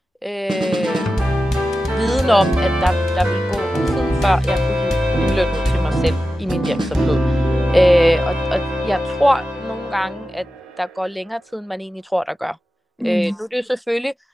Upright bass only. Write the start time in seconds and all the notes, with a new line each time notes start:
1.17 C2
1.51 D2
1.85 C#2
2.18 F2
2.52 D2
2.86 E2
3.20 G2
3.53 F2
3.87 E2
3.99 C2
4.10 B1
4.21 C2
4.55 B1
4.91 A1
5.27 G1
5.66 B1
6.06 E2
6.49 D2
6.95 C2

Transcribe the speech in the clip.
øh, viden om, at der, der vil gå tid, før jeg kunne hive en løn ud til mig selv i min virksomhed. Øh, og, og jeg tror nogle gange, at der går længere tid, end man egentlig tror, der gør. Mm. Øh, nu er det jo selvfølgelig